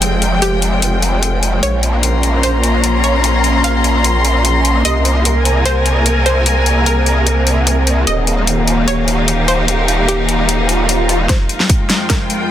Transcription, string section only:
Already playing: G#3 F4 G5
1.63 C#4
1.88 A#5
1.92 C6
4.85 A#3
4.98 A#4
5.41 G#5
8.07 D#4
8.25 F5
8.32 G4
11.29 F4
11.55 G#3 G5

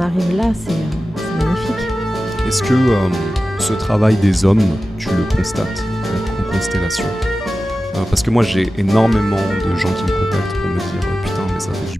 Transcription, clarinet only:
1.15 G4
1.39 A4
1.46 G4
1.53 A4
1.77 A#4
1.88 A4
2.37 A4
2.61 G4
3.10 F4
3.33 G4
3.59 A4
5.07 G4
5.31 A4
5.37 A#4
5.44 A4
5.65 A#4
5.78 A4
6.27 A4
6.51 A#4
6.99 A4
7.25 A#4
7.40 D5
7.48 C#5
8.92 G4
9.15 A4
9.50 A#4
9.61 A4
10.08 A4
10.33 G4
10.80 F4
11.02 G4
11.26 A4

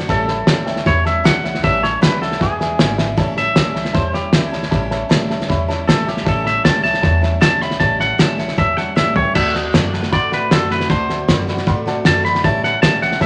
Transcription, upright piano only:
0.08 C#5 E5 A5
0.28 C#5 E5 B5
0.47 C#5 E5 A5
0.66 C#5 E5 G5
0.85 C#5 E5 B5
1.05 C#5 E5 A5
1.24 C#5 E5 A5
1.44 C#5 E5 F#5
1.63 C#5 E5 A5
1.82 C#5 E5 A5
2.01 C#5 E5 A5
2.20 C#5 E5 F#5
2.39 B4 E5 G#5
2.60 B4 E5 G#5
2.79 B4 E5 G#5
2.98 B4 E5 G#5
3.17 C#5 E5 A5
3.36 C#5 A5
3.55 C#5 E5 A5
3.74 C#5 E5 A5
3.93 C#5 E5 A5
4.12 C#5 E5 B5
4.33 C#5 E5 A5
4.52 C#5 E5 A5
4.71 C#5 E5 A5
4.91 C#5 E5 A5
5.09 C#5 E5 A5
5.30 C#5 E5 A5
5.48 C#5 E5 B5
5.68 C#5 E5 A5
5.88 C#5 E5 A5
6.06 C#5 E5 A5
6.25 C#5 E5 A5
6.44 C#5 E5 A5
6.64 C#5 E5 A5
6.83 C#5 E5 A5
7.02 C#5 E5 A5
7.22 C#5 E5 A5
7.41 C#5 A5
7.62 C#5 E5 F#5
7.80 C#5 E5 A5
8.00 C#5 E5 A5
8.19 C#5 E5 A5
8.39 C#5 E5 A5
8.57 C#5 E5 A5
8.78 C#5 E5 A5
8.97 C#5 E5 A5
9.17 C#5 G5
9.35 D5 F#5 A5
9.55 D5 F#5 A5
9.74 D5 F#5 A5
9.94 D5 F#5 A5
10.12 D5 F#5 C6
10.31 D5 F#5 B5
10.50 D5 F#5 C6
10.70 D5 F#5 B5
10.89 D5 F#5 A5
11.10 D5 F#5 A5
11.29 D5 F#5 B5
11.49 D5 F#5 B5
11.68 D5 F#5 C6
11.87 D5 F#5 A5
12.07 F#5 A5
12.26 D5 F#5 C6
12.45 C#5 E5 A5
12.63 C#5 E5 A5
12.82 C#5 E5 F#5
13.02 C#5 E5 G5
13.20 C#5 E5 A5

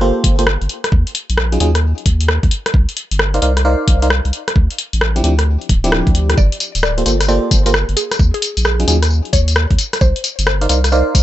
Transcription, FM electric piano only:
0.01 A#3 F4 G4 A4 C5
0.39 A#3 F4 G4 A4 C5
1.52 F#3 C#4 D#4 F4 G#4
1.60 F#3 C#4 D#4 F4 G#4
3.34 D#4 A#4 C5 D5 F5
3.42 D#4 A#4 C5 D5 F5
3.65 D#4 A#4 C5 D5 F5
4.02 D#4 A#4 C5 D5 F5
5.16 F3 C4 D4 E4 G4
5.24 F3 C4 D4 E4 G4
5.84 F3 C4 D4 E4 G4
6.98 A#3 F4 G4 A4 C5
7.06 A#3 F4 G4 A4 C5
7.28 A#3 F4 G4 A4 C5
7.66 A#3 F4 G4 A4 C5
8.80 F#3 C#4 D#4 F4 G#4
8.88 F#3 C#4 D#4 F4 G#4
10.61 D#4 A#4 C5 D5 F5
10.69 D#4 A#4 C5 D5 F5
10.92 D#4 A#4 C5 D5 F5

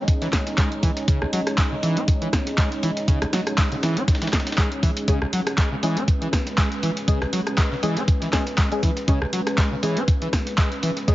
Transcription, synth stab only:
5.08 G#3 C#4 G#4
5.83 G#3 C#4 G#4
7.08 G#3 C#4 G#4
7.83 G#3 C#4 G#4
8.33 G#3 C#4 G#4
8.72 G#3 C#4 G#4
9.08 G#3 C#4 G#4
9.83 G#3 C#4 G#4
11.08 G#3 C#4 G#4

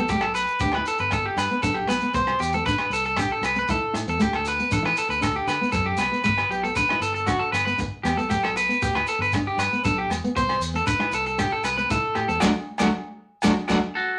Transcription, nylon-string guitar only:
0.12 A3
0.63 D4
0.76 E4
1.13 muted nylon-string guitar stroke
1.51 B3
1.64 D4
1.88 B3
2.02 B3
2.15 B3
2.54 C4
2.68 D4
3.19 D4
3.56 C4
3.70 E4
3.93 E4
4.07 C4
4.19 A3
4.60 B3
4.71 D4
4.83 E4
5.21 D4
5.61 B3
5.73 C4
5.97 B3
6.12 B3
6.24 A3
6.64 B3
6.77 D4
6.91 E4
7.27 D4
7.66 B3
7.78 muted nylon-string guitar stroke
8.04 B3
8.17 B3
8.29 A3
8.69 B3
8.96 E4
9.35 D4
9.73 B3
9.86 D4
10.11 muted nylon-string guitar stroke
10.24 B3
10.36 B3
10.74 C4
10.86 D4
10.99 E4
11.38 D4
11.78 C4
11.91 E4
12.28 C4
12.43 F#3 A3 D4
12.81 F#3 A3 D4
13.44 F#3 A3 D4
13.71 F#3 A3 D4

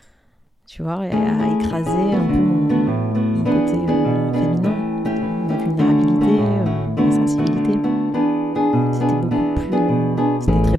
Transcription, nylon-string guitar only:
1.12 A3 C#4 E4 G#4
1.39 C#4 E4 G#4
1.70 E3
1.86 C#4 E4 G#4
2.12 A3 B3 F#4
2.29 D3
2.69 A3 B3 F#4
2.87 A2
3.15 A3 B3 F#4
3.45 E3 B3 D4 G#4
3.87 B3 D4 G#4
4.05 B2
4.33 B3 D4 G#4
4.63 E3 A3 C#4 G4
5.05 A3 C#4 G4
5.22 E3
5.49 A3 C#4 G4
5.79 D3 A3 C#4 F#4
6.21 A3 C#4 F#4
6.38 A2
6.66 A3 C#4 F#4
6.97 D3 A3 B3 F#4
7.38 A3 B3 F#4
7.56 D3
7.84 A3 B3 F#4
8.14 E3 B3 D4 G#4
8.55 B3 D4 G#4
8.73 B2
9.01 B3 D4 G#4
9.31 E3 B3 D4 G#4
9.72 B3 D4 G#4
9.89 B2
10.17 B3 D4 G#4
10.48 A3 C#4 E4 G#4

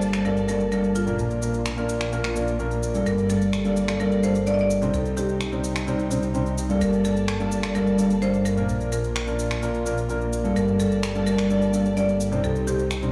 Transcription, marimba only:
Already playing: C5
0.25 A#4
0.48 A#4
0.72 A#4
0.95 F4
3.06 A#4
3.30 A4
4.00 A#4
4.23 C5
4.47 D5
4.54 D#5
4.61 D5
4.94 A4
5.17 G4
6.81 A#4
7.05 A4
7.75 A#4
8.22 C5
8.45 A#4
8.92 A#4
10.56 A#4
10.80 A4
11.27 A#4
11.97 D5
12.44 A4
12.67 G4

